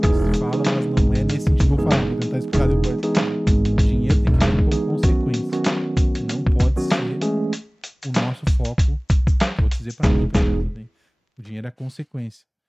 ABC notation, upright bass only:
X:1
M:4/4
L:1/16
Q:"Swing 16ths" 1/4=96
K:E
V:1 name="Upright bass" clef=bass
E,,,2 z4 G,,,2 z2 F,,,3 z3 | E,,,2 z4 G,,,4- G,,, E,,,2 z3 | z16 | z16 |
E,,, z E,,,2 z12 |]